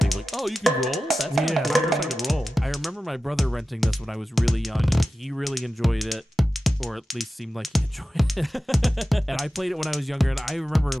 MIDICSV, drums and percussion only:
0, 0, Header, 1, 3, 480
1, 0, Start_track
1, 0, Tempo, 545455
1, 102, Time_signature, 4, 2, 24, 8
1, 9660, End_track
2, 0, Start_track
2, 0, Title_t, "Percussion blips"
2, 583, Note_on_c, 9, 60, 58
2, 671, Note_off_c, 9, 60, 0
2, 972, Note_on_c, 9, 60, 57
2, 1060, Note_off_c, 9, 60, 0
2, 1211, Note_on_c, 9, 60, 82
2, 1299, Note_off_c, 9, 60, 0
2, 1377, Note_on_c, 9, 60, 58
2, 1465, Note_off_c, 9, 60, 0
2, 1691, Note_on_c, 9, 60, 66
2, 1779, Note_off_c, 9, 60, 0
2, 9660, End_track
3, 0, Start_track
3, 0, Title_t, "Drums"
3, 11, Note_on_c, 9, 36, 116
3, 11, Note_on_c, 9, 42, 39
3, 99, Note_off_c, 9, 36, 0
3, 99, Note_off_c, 9, 42, 0
3, 102, Note_on_c, 9, 42, 95
3, 190, Note_off_c, 9, 42, 0
3, 251, Note_on_c, 9, 42, 40
3, 297, Note_off_c, 9, 42, 0
3, 297, Note_on_c, 9, 42, 34
3, 343, Note_off_c, 9, 42, 0
3, 343, Note_on_c, 9, 42, 25
3, 417, Note_off_c, 9, 42, 0
3, 417, Note_on_c, 9, 42, 22
3, 492, Note_off_c, 9, 42, 0
3, 492, Note_on_c, 9, 42, 41
3, 580, Note_off_c, 9, 42, 0
3, 583, Note_on_c, 9, 37, 120
3, 583, Note_on_c, 9, 42, 97
3, 671, Note_off_c, 9, 37, 0
3, 671, Note_off_c, 9, 42, 0
3, 732, Note_on_c, 9, 42, 43
3, 820, Note_off_c, 9, 42, 0
3, 823, Note_on_c, 9, 42, 68
3, 911, Note_off_c, 9, 42, 0
3, 972, Note_on_c, 9, 46, 84
3, 1060, Note_off_c, 9, 46, 0
3, 1063, Note_on_c, 9, 42, 98
3, 1151, Note_off_c, 9, 42, 0
3, 1211, Note_on_c, 9, 42, 41
3, 1299, Note_off_c, 9, 42, 0
3, 1302, Note_on_c, 9, 42, 68
3, 1390, Note_off_c, 9, 42, 0
3, 1451, Note_on_c, 9, 37, 28
3, 1451, Note_on_c, 9, 42, 37
3, 1474, Note_off_c, 9, 42, 0
3, 1474, Note_on_c, 9, 42, 30
3, 1497, Note_off_c, 9, 37, 0
3, 1497, Note_off_c, 9, 42, 0
3, 1497, Note_on_c, 9, 37, 34
3, 1497, Note_on_c, 9, 42, 26
3, 1520, Note_off_c, 9, 42, 0
3, 1520, Note_on_c, 9, 42, 22
3, 1542, Note_off_c, 9, 37, 0
3, 1542, Note_off_c, 9, 42, 0
3, 1542, Note_on_c, 9, 37, 108
3, 1542, Note_on_c, 9, 42, 96
3, 1616, Note_off_c, 9, 37, 0
3, 1616, Note_off_c, 9, 42, 0
3, 1616, Note_on_c, 9, 37, 48
3, 1616, Note_on_c, 9, 42, 11
3, 1654, Note_off_c, 9, 42, 0
3, 1654, Note_on_c, 9, 42, 9
3, 1691, Note_off_c, 9, 42, 0
3, 1691, Note_on_c, 9, 42, 38
3, 1704, Note_off_c, 9, 37, 0
3, 1779, Note_off_c, 9, 42, 0
3, 1782, Note_on_c, 9, 42, 57
3, 1856, Note_off_c, 9, 42, 0
3, 1856, Note_on_c, 9, 42, 60
3, 1931, Note_off_c, 9, 42, 0
3, 1931, Note_on_c, 9, 42, 54
3, 1976, Note_off_c, 9, 42, 0
3, 1976, Note_on_c, 9, 42, 85
3, 2022, Note_off_c, 9, 42, 0
3, 2022, Note_on_c, 9, 42, 58
3, 2023, Note_on_c, 9, 36, 90
3, 2110, Note_off_c, 9, 42, 0
3, 2111, Note_off_c, 9, 36, 0
3, 2170, Note_on_c, 9, 42, 34
3, 2258, Note_off_c, 9, 42, 0
3, 2262, Note_on_c, 9, 36, 90
3, 2350, Note_off_c, 9, 36, 0
3, 2410, Note_on_c, 9, 42, 48
3, 2498, Note_off_c, 9, 42, 0
3, 2502, Note_on_c, 9, 42, 61
3, 2590, Note_off_c, 9, 42, 0
3, 2982, Note_on_c, 9, 36, 102
3, 2982, Note_on_c, 9, 42, 62
3, 3070, Note_off_c, 9, 36, 0
3, 3070, Note_off_c, 9, 42, 0
3, 3371, Note_on_c, 9, 36, 107
3, 3371, Note_on_c, 9, 42, 47
3, 3459, Note_off_c, 9, 36, 0
3, 3459, Note_off_c, 9, 42, 0
3, 3462, Note_on_c, 9, 42, 57
3, 3550, Note_off_c, 9, 42, 0
3, 3850, Note_on_c, 9, 42, 49
3, 3851, Note_on_c, 9, 36, 105
3, 3938, Note_off_c, 9, 42, 0
3, 3939, Note_off_c, 9, 36, 0
3, 3942, Note_on_c, 9, 36, 90
3, 3942, Note_on_c, 9, 42, 58
3, 4030, Note_off_c, 9, 36, 0
3, 4030, Note_off_c, 9, 42, 0
3, 4091, Note_on_c, 9, 42, 34
3, 4179, Note_off_c, 9, 42, 0
3, 4182, Note_on_c, 9, 36, 41
3, 4220, Note_off_c, 9, 36, 0
3, 4220, Note_on_c, 9, 36, 49
3, 4257, Note_off_c, 9, 36, 0
3, 4257, Note_on_c, 9, 36, 54
3, 4294, Note_off_c, 9, 36, 0
3, 4294, Note_on_c, 9, 36, 60
3, 4331, Note_off_c, 9, 36, 0
3, 4331, Note_on_c, 9, 36, 67
3, 4331, Note_on_c, 9, 42, 46
3, 4354, Note_off_c, 9, 36, 0
3, 4354, Note_on_c, 9, 36, 74
3, 4377, Note_off_c, 9, 36, 0
3, 4377, Note_on_c, 9, 36, 78
3, 4400, Note_off_c, 9, 36, 0
3, 4400, Note_on_c, 9, 36, 86
3, 4419, Note_off_c, 9, 42, 0
3, 4422, Note_on_c, 9, 42, 61
3, 4488, Note_off_c, 9, 36, 0
3, 4510, Note_off_c, 9, 42, 0
3, 4811, Note_on_c, 9, 42, 49
3, 4899, Note_off_c, 9, 42, 0
3, 4903, Note_on_c, 9, 42, 61
3, 4991, Note_off_c, 9, 42, 0
3, 5143, Note_on_c, 9, 36, 114
3, 5231, Note_off_c, 9, 36, 0
3, 5291, Note_on_c, 9, 42, 47
3, 5379, Note_off_c, 9, 42, 0
3, 5382, Note_on_c, 9, 42, 60
3, 5470, Note_off_c, 9, 42, 0
3, 5622, Note_on_c, 9, 36, 117
3, 5710, Note_off_c, 9, 36, 0
3, 5771, Note_on_c, 9, 42, 49
3, 5859, Note_off_c, 9, 42, 0
3, 5863, Note_on_c, 9, 36, 93
3, 5863, Note_on_c, 9, 42, 57
3, 5951, Note_off_c, 9, 36, 0
3, 5951, Note_off_c, 9, 42, 0
3, 6012, Note_on_c, 9, 42, 34
3, 6100, Note_off_c, 9, 42, 0
3, 6251, Note_on_c, 9, 42, 48
3, 6339, Note_off_c, 9, 42, 0
3, 6342, Note_on_c, 9, 42, 60
3, 6430, Note_off_c, 9, 42, 0
3, 6731, Note_on_c, 9, 42, 52
3, 6819, Note_off_c, 9, 42, 0
3, 6822, Note_on_c, 9, 36, 113
3, 6822, Note_on_c, 9, 42, 64
3, 6910, Note_off_c, 9, 36, 0
3, 6910, Note_off_c, 9, 42, 0
3, 7211, Note_on_c, 9, 36, 114
3, 7299, Note_off_c, 9, 36, 0
3, 7302, Note_on_c, 9, 42, 59
3, 7390, Note_off_c, 9, 42, 0
3, 7691, Note_on_c, 9, 36, 112
3, 7691, Note_on_c, 9, 42, 51
3, 7779, Note_off_c, 9, 36, 0
3, 7779, Note_off_c, 9, 42, 0
3, 7782, Note_on_c, 9, 36, 91
3, 7782, Note_on_c, 9, 42, 59
3, 7870, Note_off_c, 9, 36, 0
3, 7870, Note_off_c, 9, 42, 0
3, 7931, Note_on_c, 9, 42, 35
3, 8019, Note_off_c, 9, 42, 0
3, 8022, Note_on_c, 9, 36, 95
3, 8110, Note_off_c, 9, 36, 0
3, 8262, Note_on_c, 9, 42, 59
3, 8350, Note_off_c, 9, 42, 0
3, 8411, Note_on_c, 9, 42, 34
3, 8499, Note_off_c, 9, 42, 0
3, 8651, Note_on_c, 9, 42, 49
3, 8739, Note_off_c, 9, 42, 0
3, 8742, Note_on_c, 9, 42, 64
3, 8830, Note_off_c, 9, 42, 0
3, 8982, Note_on_c, 9, 36, 111
3, 9070, Note_off_c, 9, 36, 0
3, 9131, Note_on_c, 9, 42, 46
3, 9219, Note_off_c, 9, 42, 0
3, 9222, Note_on_c, 9, 42, 58
3, 9310, Note_off_c, 9, 42, 0
3, 9462, Note_on_c, 9, 36, 112
3, 9550, Note_off_c, 9, 36, 0
3, 9611, Note_on_c, 9, 42, 48
3, 9660, Note_off_c, 9, 42, 0
3, 9660, End_track
0, 0, End_of_file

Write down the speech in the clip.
things like, "Oh, you can roll. That's kind of Yeah, cool. I, I wish I could roll." I remember my brother renting this when I was really young, and he really enjoyed it, or at least seemed like he enjoyed it. and I played it when I was younger, and I remember